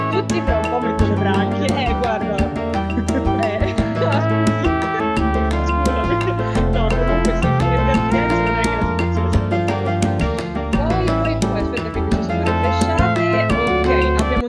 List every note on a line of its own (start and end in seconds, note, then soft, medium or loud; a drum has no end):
0.00 0.41 A2 medium
0.00 0.11 E3 medium
0.00 0.24 E3 medium
0.00 0.11 A3 medium
0.00 0.11 C#4 medium
0.00 0.24 E4 medium
0.00 0.12 C#5 medium
0.00 0.24 E5 medium
0.11 0.29 A3 soft
0.11 0.29 C#4 soft
0.11 0.28 E4 soft
0.11 0.20 A4 medium
0.11 high bongo soft
0.11 high conga soft
0.11 claves medium
0.29 0.46 E3 medium
0.29 0.47 A3 medium
0.29 0.44 A3 medium
0.29 0.46 C#4 medium
0.29 0.45 E4 medium
0.29 0.44 A4 medium
0.29 1.13 A4 medium
0.29 0.45 C#5 medium
0.29 high bongo medium
0.29 high conga medium
0.46 0.95 E2 medium
0.46 0.76 E3 medium
0.46 0.63 A3 soft
0.46 0.63 C#4 soft
0.46 0.63 E4 soft
0.46 0.76 E4 medium
0.46 0.76 E5 medium
0.46 high bongo soft
0.64 muted nylon-string guitar stroke medium
0.64 high bongo medium
0.64 high conga soft
0.64 claves medium
0.81 0.96 A3 medium
0.81 0.98 A3 soft
0.81 0.99 C#4 soft
0.81 0.98 E4 soft
0.81 0.96 A4 medium
0.81 0.97 C#5 medium
0.81 high conga soft
0.98 1.80 G2 medium
0.98 1.33 E3 medium
0.98 1.33 A3 medium
0.98 1.14 A3 medium
0.98 1.34 C#4 medium
0.98 1.34 E4 medium
0.98 1.14 A4 medium
0.98 1.14 C#5 medium
0.98 high bongo medium
0.98 low bongo medium
0.98 high conga medium
1.16 1.45 G3 medium
1.16 1.45 G4 medium
1.16 1.46 G5 medium
1.16 high bongo soft
1.16 high conga soft
1.33 1.50 D3 medium
1.33 1.51 F3 medium
1.33 1.51 A#3 medium
1.33 1.50 D4 medium
1.33 1.49 G4 medium
1.33 high bongo medium
1.33 high conga soft
1.33 claves medium
1.50 1.80 A#3 medium
1.50 1.67 A#3 soft
1.50 1.68 D4 soft
1.50 1.67 G4 soft
1.50 1.80 A#4 medium
1.50 1.80 D5 medium
1.50 high bongo soft
1.50 high conga soft
1.68 1.85 D3 medium
1.68 1.85 F3 medium
1.68 1.85 A#3 medium
1.68 1.86 D4 medium
1.68 1.85 G4 medium
1.68 high bongo soft
1.68 high conga medium
1.86 2.35 D2 medium
1.86 2.01 G3 medium
1.86 2.02 A#3 soft
1.86 2.02 D4 soft
1.86 2.02 G4 soft
1.86 2.01 G4 medium
1.86 2.01 G5 medium
1.86 high bongo soft
1.86 high conga soft
1.86 claves medium
2.03 2.18 G3 medium
2.03 2.18 G4 medium
2.03 2.18 G5 medium
2.03 muted nylon-string guitar stroke medium
2.03 high bongo medium
2.03 high conga soft
2.19 2.38 A#3 soft
2.19 2.50 A#3 medium
2.19 2.37 D4 soft
2.19 2.37 G4 soft
2.19 2.50 A#4 medium
2.19 2.50 D5 medium
2.19 high conga soft
2.37 3.20 E2 medium
2.37 2.72 D3 medium
2.37 2.73 A#3 medium
2.37 2.73 D4 medium
2.37 2.73 G4 medium
2.37 high bongo medium
2.37 low bongo medium
2.37 high conga medium
2.37 claves medium
2.56 2.70 A#3 medium
2.56 2.70 A#4 medium
2.56 2.71 E5 medium
2.56 high bongo soft
2.56 high conga medium
2.73 2.90 E3 medium
2.73 2.90 G3 medium
2.73 3.02 G3 medium
2.73 2.88 E4 medium
2.73 3.02 G4 medium
2.73 3.03 G5 medium
2.73 high bongo medium
2.73 high conga soft
2.89 3.06 G3 soft
2.89 3.07 E4 soft
2.89 high bongo soft
2.89 high conga soft
2.89 claves medium
3.06 3.24 E3 medium
3.06 3.25 G3 medium
3.06 3.22 A#3 medium
3.06 3.23 E4 medium
3.06 3.23 A#4 medium
3.06 3.23 E5 medium
3.06 high bongo medium
3.06 high conga medium
3.24 3.57 G2 medium
3.24 3.54 G3 medium
3.24 3.41 G3 soft
3.24 3.42 E4 soft
3.24 3.54 G4 medium
3.24 3.55 G5 medium
3.24 high bongo soft
3.42 muted nylon-string guitar stroke medium
3.42 high bongo medium
3.42 high conga soft
3.42 claves medium
3.59 3.76 G2 medium
3.59 3.76 G3 soft
3.59 3.75 A#3 medium
3.59 3.76 E4 soft
3.59 3.75 A#4 medium
3.59 3.75 E5 medium
3.59 high conga soft
3.76 4.59 A2 medium
3.76 4.10 E3 medium
3.76 4.11 G3 medium
3.76 3.92 A#3 medium
3.76 4.12 E4 medium
3.76 3.92 A#4 medium
3.76 3.92 E5 medium
3.76 high bongo medium
3.76 low bongo medium
3.76 high conga medium
3.95 4.24 E3 medium
3.95 4.24 E4 medium
3.95 4.24 E5 medium
3.95 high bongo soft
3.95 high conga soft
4.11 4.29 E3 medium
4.11 4.29 A3 medium
4.11 4.29 C#4 medium
4.11 4.66 E4 medium
4.11 4.28 E4 medium
4.11 high bongo medium
4.11 high conga soft
4.11 claves medium
4.29 4.58 A3 medium
4.29 4.47 A3 soft
4.29 4.47 C#4 soft
4.29 4.46 E4 soft
4.29 4.59 A4 medium
4.29 4.59 C#5 medium
4.29 high bongo soft
4.29 high conga soft
4.47 4.64 E3 medium
4.47 4.64 A3 medium
4.47 4.64 C#4 medium
4.47 4.63 E4 medium
4.47 high bongo soft
4.47 high conga medium
4.64 5.13 E2 medium
4.64 4.79 E3 medium
4.64 4.81 A3 soft
4.64 4.81 C#4 soft
4.64 4.81 E4 soft
4.64 4.79 E4 medium
4.64 5.01 G4 medium
4.64 4.80 E5 medium
4.64 high bongo soft
4.64 high conga soft
4.64 claves medium
4.81 4.97 E3 medium
4.81 4.97 E4 medium
4.81 4.97 E5 medium
4.81 muted nylon-string guitar stroke medium
4.81 high bongo medium
4.81 high conga soft
4.98 5.28 A3 medium
4.98 5.15 A3 soft
4.98 5.16 C#4 soft
4.98 5.16 E4 soft
4.98 5.28 A4 medium
4.98 5.17 A4 medium
4.98 5.28 C#5 medium
4.98 high conga soft
5.15 5.98 D2 medium
5.15 5.50 E3 medium
5.15 5.50 A3 medium
5.15 5.51 C#4 medium
5.15 5.51 E4 medium
5.15 5.50 G4 medium
5.15 high bongo medium
5.15 low bongo medium
5.15 high conga medium
5.15 claves medium
5.34 5.49 A3 medium
5.34 5.49 A4 medium
5.34 5.49 C5 medium
5.34 high bongo soft
5.34 high conga medium
5.50 5.68 D3 medium
5.50 5.81 F3 medium
5.50 5.68 A3 medium
5.50 5.68 C4 medium
5.50 6.70 F4 medium
5.50 5.66 F4 medium
5.50 5.81 F4 medium
5.50 5.81 F5 medium
5.50 high bongo medium
5.50 high conga soft
5.68 5.85 A3 soft
5.68 5.86 C4 soft
5.68 5.85 F4 soft
5.68 high bongo soft
5.68 high conga soft
5.68 claves medium
5.86 6.03 D3 medium
5.86 6.03 A3 medium
5.86 6.01 A3 medium
5.86 6.03 C4 medium
5.86 6.01 F4 medium
5.86 6.01 A4 medium
5.86 6.01 C5 medium
5.86 high bongo soft
5.86 high conga medium
6.02 6.52 A1 medium
6.02 6.32 F3 medium
6.02 6.20 A3 soft
6.02 6.20 C4 soft
6.02 6.20 F4 soft
6.02 6.33 F4 medium
6.02 6.33 F5 medium
6.02 high bongo soft
6.20 muted nylon-string guitar stroke medium
6.20 high bongo medium
6.20 high conga soft
6.20 claves medium
6.37 6.53 A3 medium
6.37 6.54 A3 soft
6.37 6.54 C4 soft
6.37 6.55 F4 soft
6.37 6.53 A4 medium
6.37 6.53 C5 medium
6.37 high conga soft
6.54 7.37 F1 medium
6.54 6.89 D3 medium
6.54 6.89 A3 medium
6.54 6.70 A3 medium
6.54 6.90 C4 medium
6.54 6.90 F4 medium
6.54 6.71 A4 medium
6.54 6.71 C5 medium
6.54 high bongo medium
6.54 low bongo medium
6.54 high conga medium
6.73 6.88 F3 medium
6.73 6.88 F4 medium
6.73 6.88 F5 medium
6.73 high bongo soft
6.73 high conga soft
6.89 7.07 C3 medium
6.89 7.07 E3 medium
6.89 7.07 A3 medium
6.89 7.05 A3 medium
6.89 7.07 C4 medium
6.89 7.44 E4 medium
6.89 7.05 F4 medium
6.89 7.05 A4 medium
6.89 7.06 C5 medium
6.89 high bongo medium
6.89 high conga soft
6.89 claves medium
7.07 7.37 F3 medium
7.07 7.24 A3 soft
7.07 7.25 C4 soft
7.07 7.24 F4 soft
7.07 7.37 A4 medium
7.07 7.37 E5 medium
7.07 high bongo soft
7.07 high conga soft
7.24 7.42 C3 medium
7.24 7.42 E3 medium
7.24 7.42 A3 medium
7.24 7.42 C4 medium
7.24 7.40 F4 medium
7.24 high bongo soft
7.24 high conga medium
7.41 7.91 C2 medium
7.41 7.57 A3 medium
7.41 7.59 A3 soft
7.41 7.59 C4 soft
7.41 7.59 F4 soft
7.41 7.61 G4 medium
7.41 7.58 A4 medium
7.41 7.58 C5 medium
7.41 high bongo soft
7.41 high conga soft
7.41 low conga medium
7.41 claves medium
7.59 7.75 F3 medium
7.59 7.75 F4 medium
7.59 8.13 A4 loud
7.59 7.75 F5 medium
7.59 muted nylon-string guitar stroke medium
7.59 high bongo medium
7.59 high conga soft
7.59 low conga medium
7.77 8.06 A3 medium
7.77 7.94 A3 soft
7.77 7.95 C4 soft
7.77 7.94 F4 soft
7.77 8.06 A4 medium
7.77 8.07 C5 medium
7.77 high conga soft
7.94 8.76 A#1 medium
7.94 8.29 C3 medium
7.94 8.29 A3 medium
7.94 8.30 C4 medium
7.94 8.30 F4 medium
7.94 high bongo medium
7.94 low bongo medium
7.94 high conga medium
7.94 claves medium
8.11 8.27 F3 medium
8.11 8.27 F4 medium
8.11 9.16 A#4 loud
8.11 8.27 F5 medium
8.11 high bongo soft
8.11 high conga medium
8.29 8.46 F3 medium
8.29 8.59 F3 medium
8.29 8.47 A3 medium
8.29 8.46 D4 medium
8.29 8.59 F4 medium
8.29 8.45 F4 medium
8.29 8.59 F5 medium
8.29 high bongo medium
8.29 high conga soft
8.46 8.63 A3 soft
8.46 8.64 D4 soft
8.46 8.63 F4 soft
8.46 high bongo soft
8.46 high conga soft
8.46 claves medium
8.63 8.81 F3 medium
8.63 8.81 A3 medium
8.63 8.93 A#3 medium
8.63 8.81 D4 medium
8.63 8.80 F4 medium
8.63 8.94 A#4 medium
8.63 8.94 A5 medium
8.63 high bongo medium
8.63 high conga medium
8.81 9.30 F2 medium
8.81 8.98 A3 soft
8.81 8.98 D4 soft
8.81 8.98 F4 soft
8.81 high bongo soft
8.98 9.13 F3 medium
8.98 9.14 F4 medium
8.98 9.14 F5 medium
8.98 muted nylon-string guitar stroke medium
8.98 high bongo medium
8.98 high conga soft
8.98 claves medium
9.15 9.32 A3 soft
9.15 9.45 A#3 medium
9.15 9.33 D4 soft
9.15 9.32 F4 soft
9.15 9.45 A4 medium
9.15 9.45 A#4 medium
9.15 high conga soft
9.32 10.15 G2 medium
9.32 9.66 F3 medium
9.32 9.68 A3 medium
9.32 9.68 D4 medium
9.32 9.68 F4 medium
9.32 high bongo medium
9.32 low bongo medium
9.32 high conga medium
9.51 9.65 F3 medium
9.51 9.66 F4 medium
9.51 9.66 F5 medium
9.51 high bongo soft
9.51 high conga soft
9.67 9.84 D3 medium
9.67 9.85 F3 medium
9.67 9.85 A#3 medium
9.67 9.83 A#3 medium
9.67 9.85 D4 medium
9.67 9.84 G4 medium
9.67 9.83 A#4 medium
9.67 9.83 D5 medium
9.67 high bongo medium
9.67 high conga soft
9.67 claves medium
9.85 10.15 F3 medium
9.85 10.02 A#3 soft
9.85 10.03 D4 soft
9.85 10.15 F4 medium
9.85 10.02 G4 medium
9.85 10.15 F5 medium
9.85 high bongo soft
9.85 high conga soft
10.02 10.19 D3 medium
10.02 10.20 F3 medium
10.02 10.20 A#3 medium
10.02 10.20 D4 medium
10.02 10.19 G4 medium
10.02 high bongo soft
10.02 high conga medium
10.20 10.69 D2 medium
10.20 10.35 A#3 medium
10.20 10.37 A#3 soft
10.20 10.37 D4 soft
10.20 10.37 G4 soft
10.20 10.35 A#4 medium
10.20 10.35 D5 medium
10.20 high bongo soft
10.20 high conga soft
10.20 low conga medium
10.20 claves medium
10.37 10.52 F3 medium
10.37 10.52 F4 medium
10.37 10.53 F5 medium
10.37 muted nylon-string guitar stroke medium
10.37 high bongo medium
10.37 high conga soft
10.54 10.84 A#3 medium
10.54 10.71 A#3 soft
10.54 10.72 D4 medium
10.54 10.72 G4 soft
10.54 10.84 A#4 medium
10.54 10.84 D5 medium
10.54 high conga soft
10.71 11.54 A1 medium
10.71 11.06 D3 medium
10.71 11.06 F3 medium
10.71 11.06 A#3 medium
10.71 11.07 D4 medium
10.71 11.07 G4 medium
10.71 high bongo medium
10.71 low bongo medium
10.71 high conga medium
10.71 claves medium
10.90 11.04 E3 medium
10.90 11.05 E4 medium
10.90 11.05 E5 medium
10.90 high bongo soft
10.90 high conga medium
11.06 11.23 E3 medium
11.06 11.36 E3 medium
11.06 11.24 G3 medium
11.06 11.23 C#4 medium
11.06 11.36 E4 medium
11.06 11.22 E4 medium
11.06 11.36 E5 medium
11.06 high bongo medium
11.06 high conga soft
11.23 11.40 G3 soft
11.23 11.41 C#4 soft
11.23 11.41 E4 soft
11.23 high bongo soft
11.23 high conga soft
11.23 claves medium
11.40 11.58 E3 medium
11.40 11.58 G3 medium
11.40 11.70 G3 medium
11.40 11.59 C#4 medium
11.40 11.58 E4 medium
11.40 11.71 G4 medium
11.40 11.71 A4 medium
11.40 high bongo soft
11.40 high conga medium
11.59 11.92 E2 medium
11.59 11.75 G3 soft
11.59 11.76 C#4 soft
11.59 11.76 E4 soft
11.59 high bongo soft
11.76 11.91 E3 medium
11.76 11.91 E4 medium
11.76 11.92 E5 medium
11.76 muted nylon-string guitar stroke medium
11.76 high bongo medium
11.76 high conga soft
11.76 claves medium
11.93 12.10 E2 medium
11.93 12.23 G3 medium
11.93 12.11 G3 soft
11.93 12.11 C#4 soft
11.93 12.10 E4 medium
11.93 12.23 G4 medium
11.93 12.23 A4 medium
11.93 high conga soft
12.11 12.92 F2 medium
12.11 12.44 E3 medium
12.11 12.45 G3 medium
12.11 12.46 C#4 medium
12.11 12.46 E4 medium
12.11 high bongo medium
12.11 low bongo medium
12.11 high conga medium
12.29 12.43 F3 medium
12.29 12.43 F4 medium
12.29 12.44 F5 medium
12.29 high bongo soft
12.29 high conga soft
12.44 12.62 D3 medium
12.44 12.63 A3 medium
12.44 12.61 A3 medium
12.44 12.63 C4 medium
12.44 12.62 F4 medium
12.44 13.00 A4 medium
12.44 12.61 A4 medium
12.44 12.61 C5 medium
12.44 high bongo medium
12.44 high conga soft
12.44 claves medium
12.63 12.92 F3 medium
12.63 12.79 A3 soft
12.63 12.80 C4 soft
12.63 12.80 F4 soft
12.63 12.92 F4 medium
12.63 12.93 F5 medium
12.63 high bongo soft
12.63 high conga soft
12.79 12.97 D3 medium
12.79 12.97 A3 medium
12.79 12.97 C4 medium
12.79 12.96 F4 medium
12.79 high bongo soft
12.79 high conga loud
12.97 13.46 A2 medium
12.97 13.13 A3 medium
12.97 13.14 A3 soft
12.97 13.14 C4 soft
12.97 13.14 F4 soft
12.97 13.13 A4 medium
12.97 13.13 C5 medium
12.97 13.17 F5 loud
12.97 high bongo soft
12.97 high conga soft
12.97 low conga loud
12.97 claves medium
13.15 13.30 F3 medium
13.15 13.30 F4 medium
13.15 13.51 E5 loud
13.15 13.30 F5 medium
13.15 muted nylon-string guitar stroke medium
13.15 high bongo medium
13.15 high conga soft
13.31 13.61 A3 medium
13.31 13.48 A3 soft
13.31 13.49 C4 soft
13.31 13.49 F4 soft
13.31 13.61 A4 medium
13.31 13.62 C5 medium
13.31 high conga soft
13.49 14.31 D2 medium
13.49 13.82 D3 medium
13.49 13.83 A3 medium
13.49 13.84 C4 medium
13.49 13.84 F4 medium
13.49 13.85 D5 loud
13.49 high bongo medium
13.49 low bongo medium
13.49 high conga medium
13.49 claves medium
13.67 13.82 F#3 medium
13.67 13.82 F#4 medium
13.67 13.82 F#5 medium
13.67 high bongo soft
13.67 high conga medium
13.83 14.01 D3 medium
13.83 14.13 F#3 medium
13.83 14.01 A3 medium
13.83 14.01 C4 medium
13.83 14.14 F#4 medium
13.83 13.99 F#4 medium
13.83 14.22 C5 medium
13.83 14.14 F#5 medium
13.83 high bongo medium
13.83 high conga soft
14.01 14.18 A3 soft
14.01 14.18 C4 soft
14.01 14.18 F#4 medium
14.01 high bongo soft
14.01 high conga soft
14.01 claves medium
14.18 14.35 D3 medium
14.18 14.36 A3 medium
14.18 14.41 A3 medium
14.18 14.36 C4 medium
14.18 14.35 F#4 medium
14.18 14.41 A4 medium
14.18 14.41 C5 medium
14.18 14.41 D5 medium
14.18 high bongo soft
14.18 high conga medium
14.36 14.41 A1 medium
14.36 14.41 C4 soft
14.36 14.41 F#4 soft
14.36 high bongo soft